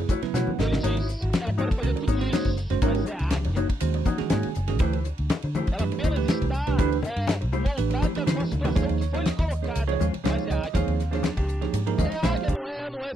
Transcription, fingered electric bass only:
0.22 muted fingered electric bass stroke soft
0.34 0.44 B2 medium
0.47 muted fingered electric bass stroke soft
0.59 0.79 G#1 medium
0.83 1.14 G#1 medium
1.22 1.31 G#1 medium
1.47 1.67 G#2 medium
1.83 1.93 C#2 medium
2.08 2.28 G#1 medium
2.45 2.65 F#1 medium
2.70 2.80 F#1 medium
2.82 3.02 G#1 loud
3.20 3.47 C#2 medium
3.45 3.65 F#1 loud
3.81 4.01 D#2 medium
4.20 muted fingered electric bass stroke soft
4.32 4.42 G#2 loud
4.45 muted fingered electric bass stroke soft
4.56 4.80 F#1 medium
4.80 5.11 D2 medium
5.19 5.28 D2 medium
5.44 5.63 D3 medium
5.79 5.90 G2 medium
6.04 6.24 D2 medium
6.42 6.62 C2 medium
6.67 6.77 C2 medium
6.79 6.99 D2 loud
7.16 7.44 G2 medium
7.42 7.62 C2 loud
7.79 7.98 A1 medium
8.16 muted fingered electric bass stroke soft
8.27 8.38 D3 medium
8.41 muted fingered electric bass stroke soft
8.52 8.72 D2 medium
8.77 8.87 D#2 medium
8.89 9.29 D#2 medium
9.39 9.69 D#2 medium
9.76 9.96 C#2 medium
10.01 10.11 D#2 medium
10.26 10.36 C#2 medium
10.50 10.61 C#2 medium
10.75 10.85 D#2 medium
10.87 11.27 D#2 medium
11.37 11.66 C#2 medium
11.73 11.93 G#2 medium
11.99 12.09 D#2 medium
12.23 12.34 A#1 medium
12.48 12.56 C#2 medium

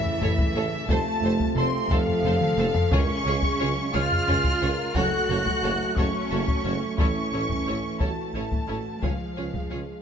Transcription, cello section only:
0.00 0.85 E3 medium
0.89 1.55 A3 medium
1.57 1.90 C4 medium
1.91 2.92 F3 medium
2.93 3.92 C#4 loud
3.94 4.93 F4 loud
4.96 5.97 F#4 medium
5.98 6.97 C#4 medium
6.99 7.98 C#4 medium
8.01 9.03 A3 medium
9.02 10.02 F3 soft

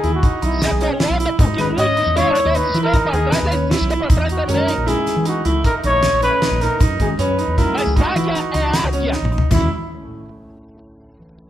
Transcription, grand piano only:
0.03 0.18 E4 medium
0.23 0.37 D#4 medium
0.42 0.70 D#4 medium
0.81 0.95 C#4 medium
1.00 1.14 E4 medium
1.20 1.34 E4 medium
1.39 1.67 D#4 medium
1.77 1.91 C#4 medium
1.97 2.11 D#4 medium
2.16 2.44 E4 medium
2.55 2.69 D#4 medium
2.74 2.88 E4 medium
2.93 3.08 D#4 medium
3.13 3.41 D#4 medium
3.51 3.66 C#4 medium
3.71 3.85 E4 medium
3.90 4.04 E4 medium
4.09 4.38 D#4 medium
4.48 4.62 C#4 medium
4.67 4.82 D#4 medium
4.86 5.15 E4 medium
5.25 5.40 D#4 medium
5.45 5.59 E4 medium
5.65 5.79 D#4 medium
5.84 6.12 D#4 medium
6.23 6.37 C#4 medium
6.42 6.56 D#4 medium
6.61 6.75 D#4 medium
6.80 7.09 D#4 medium
7.19 7.33 C#4 medium
7.38 7.53 D#4 medium
7.58 7.86 E4 medium
7.96 8.10 D#4 medium
8.16 8.30 E4 medium
8.35 8.49 D#4 medium
8.54 8.82 D#4 medium
8.93 9.07 C#4 medium
9.13 9.27 D#4 medium
9.32 9.46 D#4 medium
9.51 9.69 E4 medium

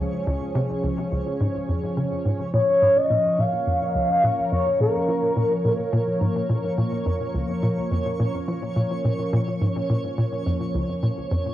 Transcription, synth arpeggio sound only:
0.27 0.52 C#2 loud
0.55 0.80 C3 loud
0.84 1.00 C#2 medium
1.12 1.29 C#2 medium
1.40 1.57 G#2 medium
1.69 1.79 F2 medium
1.97 2.07 C#3 medium
2.25 2.50 G#2 medium
2.54 2.78 A#2 loud
2.82 3.07 G#2 medium
3.10 3.27 A#2 medium
3.39 3.55 A#2 medium
3.67 3.83 F2 medium
3.95 4.05 C#2 medium
4.24 4.34 A#2 medium
4.52 4.77 F2 medium
4.80 4.97 A#2 medium
5.08 5.18 F3 medium
5.36 5.61 A#2 medium
5.65 5.75 A#2 medium
5.93 6.18 A#2 loud
6.21 6.46 G#2 medium
6.50 6.66 A#2 medium
6.78 6.95 A#2 medium
7.06 7.23 F2 medium
7.34 7.45 C#2 medium
7.63 7.73 A#2 medium
7.91 8.16 F2 medium
8.20 8.36 A#2 medium
8.48 8.58 F3 medium
8.76 9.01 A#2 medium
9.05 9.15 A#2 medium
9.33 9.58 A#2 loud
9.61 9.86 G#2 medium
9.90 10.06 A#2 medium
10.18 10.34 A#2 medium
10.46 10.63 F2 medium
10.75 10.84 C#2 medium
11.03 11.13 A#2 medium
11.31 11.54 F2 medium

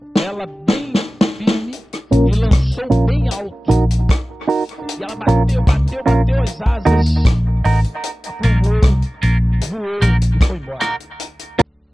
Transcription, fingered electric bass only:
2.12 2.48 A#1 medium
2.51 2.70 C2 medium
2.91 3.27 A#1 medium
3.70 4.06 A#1 medium
5.28 5.64 A#1 medium
5.67 5.86 C#2 medium
6.07 6.44 A#1 medium
6.86 7.22 D#2 medium
7.25 7.62 A#1 medium
7.65 7.83 A1 medium
8.44 8.80 A#1 medium
8.83 9.01 C2 medium
9.23 9.59 A#1 medium
10.02 10.38 A#1 medium

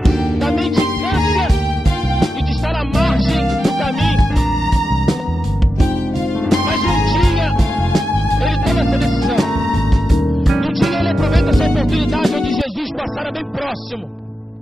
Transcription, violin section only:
0.78 1.11 C6 loud
1.15 1.48 A#5 medium
1.51 1.86 G5 medium
1.88 2.54 G5 medium
2.94 3.21 E5 medium
3.25 3.30 E5 medium
3.30 3.65 F5 medium
3.65 3.92 G5 medium
3.95 4.01 A#5 medium
4.01 4.37 G#5 medium
4.36 5.40 A#5 medium
6.55 6.87 C6 loud
6.90 7.25 A#5 loud
7.26 7.61 G#5 medium
7.63 8.65 G#5 loud
8.68 9.21 F5 medium
9.23 9.40 G#5 medium
9.42 10.12 A#5 medium

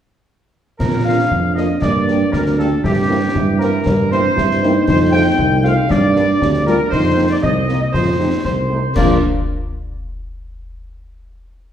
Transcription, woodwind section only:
0.81 0.92 A#4 medium
1.06 1.54 F5 medium
1.57 1.81 D#5 medium
1.82 2.33 D5 medium
2.33 2.58 A#4 medium
2.59 2.82 A4 medium
2.84 3.57 G4 medium
3.60 4.08 A#4 medium
4.11 4.84 C5 medium
4.88 5.12 C5 medium
5.12 5.60 G5 medium
5.64 5.76 F5 medium
5.90 6.63 D5 medium
6.68 6.91 A#4 medium
6.92 7.28 C5 medium
7.30 7.36 D5 medium
7.43 7.79 D#5 medium
7.82 7.88 D#5 medium
7.93 8.41 C5 medium
8.44 8.92 C5 medium
8.96 9.17 A#4 medium

